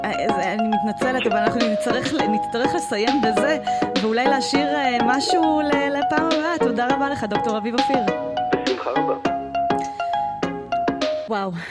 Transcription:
Already playing: sub bass C#2
0.14 synth pluck F5
0.29 sub bass C#2, synth stab G#3 F4 C#5, synth pluck G#5, kick
0.43 closed hi-hat
0.59 synth pluck F5
0.72 sub bass G#1, synth pluck G#5
1.01 sub bass B1, synth stab G#3 F4 C#5, kick, closed hi-hat
1.31 synth pluck F5
1.46 sub bass C#2, synth stab G#3 F4 C#5, kick, cross-stick
1.60 synth pluck D#5, snare, closed hi-hat
1.89 synth stab G#3 F4 C#5, kick
2.05 snare
2.19 sub bass G#1, synth stab G#3 D#4 B4, synth pluck G#5, kick, closed hi-hat
2.64 sub bass G#1, synth stab G#3 D#4 B4, synth pluck G#5, kick
2.78 closed hi-hat
3.07 sub bass D#2, synth pluck G#5, snare
3.23 synth pluck F#5, kick
3.36 sub bass G#1, synth stab G#3 D#4 B4, synth pluck D#5, kick, closed hi-hat
3.67 synth pluck F#5
3.81 sub bass A#1, synth stab G#3 D#4 B4, kick
3.96 snare, closed hi-hat
4.25 synth stab G#3 D#4 B4, synth pluck G#5
4.54 sub bass F#1, synth stab F#3 C#4 A#4, synth pluck F#5, kick, closed hi-hat
4.84 synth pluck F#5
4.99 sub bass F#1, synth stab F#3 C#4 A#4, synth pluck G#5, kick
5.14 closed hi-hat
5.29 synth pluck F#5
5.43 sub bass C#2, synth pluck G#5
5.72 sub bass F#1, synth stab F#3 C#4 A#4, kick, closed hi-hat
6.02 synth pluck F#5
6.17 sub bass G#1, synth stab F#3 C#4 A#4, kick
6.31 synth pluck D#5, snare, closed hi-hat
6.60 synth stab F#3 C#4 A#4
6.89 sub bass B1, synth stab D#3 C#4 B4, synth pluck G#5, kick, closed hi-hat
7.35 sub bass B1, synth stab D#3 C#4 B4, synth pluck G#5, kick
7.49 closed hi-hat
7.78 sub bass F#1, synth pluck G#5, snare
7.94 synth pluck F#5, kick
8.07 sub bass A#1, synth stab D#3 C#4 B4, synth pluck D#5, kick, closed hi-hat
8.37 synth pluck F#5
8.52 sub bass B1, synth stab D#3 C#4 B4, kick
8.67 snare, closed hi-hat
8.95 synth stab D#3 C#4 B4, synth pluck G#5
9.25 sub bass C#2, synth stab F3 C#4 G#4, synth pluck F5, kick, closed hi-hat
9.55 synth pluck F5
9.70 sub bass C#2, synth stab F3 C#4 G#4, synth pluck G#5, kick
9.84 closed hi-hat
10.00 synth pluck F5
10.13 sub bass G#1, synth pluck G#5
10.42 sub bass B1, synth stab F3 C#4 G#4, kick, closed hi-hat
10.72 synth pluck F5
10.87 sub bass C#2, synth stab F3 C#4 G#4, kick, cross-stick
11.01 synth pluck D#5, snare, closed hi-hat

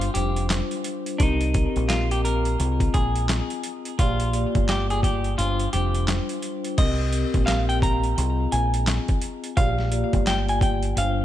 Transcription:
Already playing: clean electric guitar F4
0.01 closed hi-hat
0.14 picked electric bass F1, vibraphone G3 D4 F4 C5, clean electric guitar G4, closed hi-hat
0.36 closed hi-hat
0.49 vibraphone G3 D4 F4 C5, snare, clap, closed hi-hat
0.71 closed hi-hat
0.84 vibraphone G3 D4 F4 C5, closed hi-hat
1.06 closed hi-hat
1.18 picked electric bass C2, vibraphone C4 G4 A#4 D#5, clean electric guitar D#4, kick, closed hi-hat
1.41 closed hi-hat
1.52 vibraphone C4 G4 A#4 D#5, kick, closed hi-hat
1.76 picked electric bass A#1, closed hi-hat
1.86 vibraphone C4 G4 A#4 D#5, clean electric guitar F4, snare, clap, closed hi-hat
2.11 clean electric guitar G4, closed hi-hat
2.25 clean electric guitar A#4, closed hi-hat
2.45 closed hi-hat
2.58 picked electric bass C2, vibraphone C4 F4 G#4 D#5, closed hi-hat
2.80 kick, closed hi-hat
2.94 picked electric bass A#1, clean electric guitar G#4, kick, closed hi-hat
3.16 closed hi-hat
3.29 snare, clap, closed hi-hat
3.50 closed hi-hat
3.63 closed hi-hat
3.85 closed hi-hat
3.98 picked electric bass A#1, vibraphone A#3 F4 G4 D5, clean electric guitar F4, kick, closed hi-hat
4.20 closed hi-hat
4.33 vibraphone A#3 F4 G4 D5, closed hi-hat
4.55 picked electric bass G1, kick, closed hi-hat
4.69 clean electric guitar G4, snare, clap, closed hi-hat
4.90 clean electric guitar G#4, closed hi-hat
5.03 clean electric guitar G4, kick, closed hi-hat
5.24 closed hi-hat
5.37 picked electric bass G1, vibraphone G3 D4 F4 C5, clean electric guitar F4, closed hi-hat
5.60 closed hi-hat
5.72 picked electric bass F1, vibraphone G3 D4 F4 C5, clean electric guitar G4, closed hi-hat
5.95 closed hi-hat
6.07 vibraphone G3 D4 F4 C5, snare, clap, closed hi-hat
6.29 closed hi-hat
6.42 vibraphone G3 D4 F4 C5, closed hi-hat
6.64 closed hi-hat
6.78 picked electric bass C2, vibraphone C4 G4 A#4 D#5, clean electric guitar D#5, kick, closed hi-hat, crash
7.10 vibraphone C4 G4 A#4 D#5, closed hi-hat
7.34 picked electric bass A#1, kick, closed hi-hat
7.45 vibraphone C4 G4 A#4 D#5, clean electric guitar F5, snare, clap, closed hi-hat
7.69 clean electric guitar G5, closed hi-hat
7.82 clean electric guitar A#5, kick, closed hi-hat
8.03 closed hi-hat
8.16 picked electric bass C2, vibraphone C4 F4 G#4 D#5, closed hi-hat
8.52 picked electric bass A#1, clean electric guitar G#5, closed hi-hat
8.74 closed hi-hat
8.87 snare, clap, closed hi-hat
9.08 kick, closed hi-hat
9.22 closed hi-hat
9.44 closed hi-hat
9.56 picked electric bass A#1, vibraphone A#3 F4 G4 D5, clean electric guitar F5, kick, closed hi-hat
9.79 snare
9.91 vibraphone A#3 F4 G4 D5, closed hi-hat
10.13 picked electric bass G1, kick, closed hi-hat
10.27 clean electric guitar G5, snare, clap, closed hi-hat
10.49 clean electric guitar G#5, closed hi-hat
10.61 clean electric guitar G5, kick, closed hi-hat
10.83 closed hi-hat
10.95 picked electric bass G1, vibraphone G3 D4 F4 C5, clean electric guitar F5, closed hi-hat

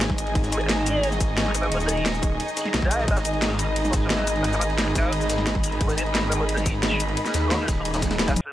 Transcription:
Already playing: detuned saw bass G#1, analog synth pad D#3 D#4 G#4 G#5, string section D#4 G#4 D#5 G#5
0.01 snare, closed hi-hat, ride
0.10 kick, snare
0.18 closed hi-hat, ride, cabasa
0.27 ride
0.35 detuned saw bass G#1, analog synth pad C#6, kick, closed hi-hat, ride
0.44 snare, cabasa
0.52 closed hi-hat, ride, cabasa
0.61 ride
0.69 snare, closed hi-hat, ride
0.86 closed hi-hat, ride, cabasa
1.03 closed hi-hat, ride
1.12 snare, cabasa
1.20 kick, snare, closed hi-hat, ride, cabasa
1.38 snare, closed hi-hat, ride
1.46 snare
1.55 closed hi-hat, ride, cabasa
1.63 ride
1.72 detuned saw bass D#1, closed hi-hat, ride
1.80 snare, cabasa
1.89 closed hi-hat, ride, cabasa
1.97 ride
2.06 snare, closed hi-hat, ride
2.14 cabasa
2.23 detuned saw bass D#1, kick, closed hi-hat, ride, cabasa
2.40 closed hi-hat, ride
2.48 cabasa
2.57 snare, closed hi-hat, ride, cabasa
2.65 snare
2.74 detuned saw bass B1, snare, closed hi-hat, ride
2.82 kick, snare
2.91 closed hi-hat, ride, cabasa
3.00 snare
3.08 detuned saw bass G#1, analog synth pad G#5, kick, closed hi-hat, ride
3.17 snare, cabasa
3.25 closed hi-hat, ride, cabasa
3.34 ride
3.42 snare, closed hi-hat, ride
3.59 string section B5, closed hi-hat, ride, cabasa
3.76 closed hi-hat, ride
3.85 snare, cabasa
3.93 kick, snare, closed hi-hat, ride, cabasa
4.10 snare, closed hi-hat, ride
4.19 snare
4.27 closed hi-hat, ride, cabasa
4.36 ride
4.44 detuned saw bass G#1, closed hi-hat, ride
4.53 snare, cabasa
4.61 closed hi-hat, ride, cabasa
4.70 ride
4.78 snare, closed hi-hat, ride
4.95 kick, snare, closed hi-hat, ride, cabasa
5.13 closed hi-hat, ride
5.21 ride, cabasa
5.30 snare, closed hi-hat, ride, cabasa
5.38 snare
5.47 snare, closed hi-hat, ride
5.55 kick, snare
5.64 closed hi-hat, ride, cabasa
5.72 ride
5.81 detuned saw bass G#1, analog synth pad B5, kick, closed hi-hat, ride
5.89 snare, cabasa
5.98 closed hi-hat, ride, cabasa
6.06 ride
6.15 snare, closed hi-hat, ride
6.32 closed hi-hat, ride, cabasa
6.49 closed hi-hat, ride
6.57 snare, cabasa
6.66 kick, snare, closed hi-hat, ride, cabasa
6.83 snare, closed hi-hat, ride
6.92 snare
7.00 closed hi-hat, ride, cabasa
7.09 ride
7.17 closed hi-hat, ride
7.26 snare, cabasa
7.34 detuned saw bass D#2, snare, closed hi-hat, ride, cabasa
7.51 snare, closed hi-hat, ride
7.68 detuned saw bass D#1, kick, snare, closed hi-hat, ride, cabasa
7.85 closed hi-hat, ride, swell
7.94 snare, ride, cabasa
8.02 kick, snare, closed hi-hat, ride, cabasa
8.11 snare, ride
8.19 snare, closed hi-hat, ride
8.28 kick, snare, ride, cabasa
8.36 closed hi-hat, high tom, ride, cabasa

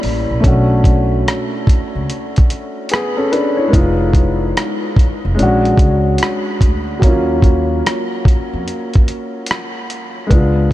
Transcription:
Already playing: upright piano G3 A#3 C#4 E4
0.03 upright bass A1, open hi-hat
0.31 upright bass A#1
0.40 upright piano A3 C#4, kick
0.44 upright bass B1, upright piano D4 F#4, closed hi-hat
0.84 kick, closed hi-hat
1.28 cross-stick, closed hi-hat
1.67 kick, closed hi-hat
1.96 upright bass C#2
2.10 closed hi-hat
2.36 kick, closed hi-hat
2.50 closed hi-hat
2.89 upright piano B3 G#4, closed hi-hat
2.94 cross-stick
3.17 upright piano C#4 A4
3.32 upright piano D4 B4, closed hi-hat
3.57 upright piano E4 C#5
3.68 upright piano G#3 B3
3.73 upright bass F1, upright piano D#4 F4, kick, closed hi-hat
4.13 kick, closed hi-hat
4.57 cross-stick, closed hi-hat
4.96 kick, closed hi-hat
5.25 upright bass F1
5.35 upright piano G#3 C#4
5.39 upright bass A#1, upright piano D4 F#4, closed hi-hat
5.65 closed hi-hat
5.78 upright bass C#2, kick, closed hi-hat
6.18 closed hi-hat
6.23 cross-stick
6.61 upright bass D2, kick, closed hi-hat
7.00 upright bass D#2, upright piano F#3 A#3, kick, closed hi-hat
7.04 upright piano C#4 F4
7.42 kick, closed hi-hat
7.86 cross-stick, closed hi-hat
8.25 kick, closed hi-hat
8.53 upright bass F2
8.68 closed hi-hat
8.94 kick, closed hi-hat
9.08 closed hi-hat
9.46 closed hi-hat
9.51 cross-stick
9.90 closed hi-hat
10.27 upright piano G#3 B3, kick
10.31 upright bass C#2, upright piano D4 F4, closed hi-hat
10.71 kick

